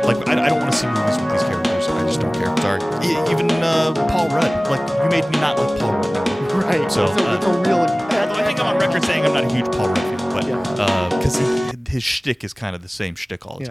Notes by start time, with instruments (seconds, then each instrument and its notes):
Already playing: analog synth pad C#3 F#3 G#3 F#4, soft synth lead C#5
0.03 analog synth bass C#2, fm electric piano G#3 C#4 F#4 G#4, open hi-hat
0.15 closed hi-hat
0.26 analog synth bass B1, analog synth pad D#3 G#3 B3, fm electric piano B3 D#4 F#4 B4, soft synth lead F5, kick, closed hi-hat
0.38 analog synth bass B1
0.49 kick, closed hi-hat
0.61 analog synth bass B1, closed hi-hat
0.73 analog synth bass B1, soft synth lead D#5, snare, closed hi-hat
0.96 analog synth bass B1, closed hi-hat
1.07 analog synth bass B1, closed hi-hat
1.19 soft synth lead C#5, kick, closed hi-hat
1.30 analog synth bass B1
1.42 analog synth bass B1, kick, closed hi-hat
1.53 closed hi-hat
1.65 analog synth bass G#1, soft synth lead C#5, snare, closed hi-hat
1.88 analog synth bass D#2, analog synth pad F#3 A#3, fm electric piano A#3 D#4 F#4 A#4, open hi-hat
1.99 closed hi-hat
2.11 soft synth lead A#4, kick, closed hi-hat
2.23 analog synth bass D#2
2.34 kick, closed hi-hat
2.46 analog synth bass D#2, closed hi-hat
2.57 analog synth bass D#2, soft synth lead G#4, snare, closed hi-hat
2.80 analog synth bass D#2, closed hi-hat
2.92 analog synth bass D#2, closed hi-hat
3.03 soft synth lead A#4, kick, closed hi-hat
3.15 analog synth bass D#2
3.26 analog synth bass D#2, soft synth lead G#4, kick, closed hi-hat
3.38 closed hi-hat
3.49 analog synth bass D#2, soft synth lead D#5, snare, closed hi-hat
3.72 analog synth bass C#2, fm electric piano A#3 D#4 F#4 A#4, kick, closed hi-hat
3.84 closed hi-hat
3.96 analog synth bass C#2, analog synth pad C#3 F3 G#3 F4, fm electric piano G#3 C#4 F4 G#4, soft synth lead F5, kick, closed hi-hat
4.07 analog synth bass C#2
4.19 kick, closed hi-hat
4.30 analog synth bass C#2, closed hi-hat
4.42 analog synth bass C#2, soft synth lead D#5, snare, closed hi-hat
4.65 analog synth bass C#2, closed hi-hat
4.76 analog synth bass C#2, closed hi-hat
4.88 soft synth lead C#5, kick, closed hi-hat
4.99 analog synth bass C#2
5.11 analog synth bass C#2, kick, closed hi-hat
5.22 closed hi-hat
5.34 analog synth bass B1, soft synth lead C#5, snare, closed hi-hat
5.57 analog synth bass C#2, fm electric piano G#3 C#4 F4 G#4, open hi-hat
5.69 closed hi-hat
5.80 analog synth bass C#2, analog synth pad F#3 F#4, fm electric piano G#3 C#4 F#4 G#4, soft synth lead A#4, kick, closed hi-hat
5.92 analog synth bass C#2
6.03 kick, closed hi-hat
6.15 analog synth bass C#2, closed hi-hat
6.26 analog synth bass C#2, soft synth lead G#4, snare, closed hi-hat
6.49 analog synth bass C#2, closed hi-hat
6.61 analog synth bass C#2, closed hi-hat
6.72 soft synth lead A#4, kick, closed hi-hat
6.84 analog synth bass C#2
6.95 analog synth bass C#2, soft synth lead G#4, kick, closed hi-hat
7.07 closed hi-hat
7.18 analog synth bass B1, soft synth lead C#5, snare, closed hi-hat
7.42 analog synth bass C#2, fm electric piano G#3 C#4 F#4 G#4, open hi-hat
7.53 closed hi-hat
7.65 analog synth bass B1, analog synth pad D#3 B3, fm electric piano B3 D#4 F#4 B4, soft synth lead F5, kick, closed hi-hat
7.76 analog synth bass B1
7.88 kick, closed hi-hat
7.99 analog synth bass B1, closed hi-hat
8.11 analog synth bass B1, soft synth lead D#5, snare, closed hi-hat
8.34 analog synth bass B1, closed hi-hat
8.46 analog synth bass B1, closed hi-hat
8.57 soft synth lead C#5, kick, closed hi-hat
8.69 analog synth bass B1
8.80 analog synth bass B1, kick, closed hi-hat
8.92 closed hi-hat
9.03 analog synth bass G#1, soft synth lead C#5, snare, closed hi-hat
9.10 soft synth lead D#5
9.18 soft synth lead C#5
9.26 analog synth bass F#1, analog synth pad C#3 F#3 A#3, fm electric piano A#3 C#4 F#4 A#4, open hi-hat
9.38 closed hi-hat
9.50 soft synth lead F#4, kick, closed hi-hat
9.61 analog synth bass F#1
9.73 kick, closed hi-hat
9.84 analog synth bass F#1, closed hi-hat
9.96 analog synth bass F#1, snare, closed hi-hat
10.19 analog synth bass F#1, closed hi-hat
10.30 analog synth bass F#1, closed hi-hat
10.42 kick, closed hi-hat
10.53 analog synth bass F#1
10.65 analog synth bass F#1, kick, closed hi-hat
10.76 closed hi-hat
10.88 analog synth bass F#1, fm electric piano A#5, snare, closed hi-hat
11.11 analog synth bass F1, fm electric piano A#3 C#4 F#4 A#4 F#5, kick, closed hi-hat
11.22 closed hi-hat
11.34 analog synth bass F#1, fm electric piano A#3 C#4 F#4 A#4, soft synth lead F#4, kick, closed hi-hat, crash
11.46 analog synth bass F#1, closed hi-hat
11.57 kick, closed hi-hat
11.69 analog synth bass F#1, closed hi-hat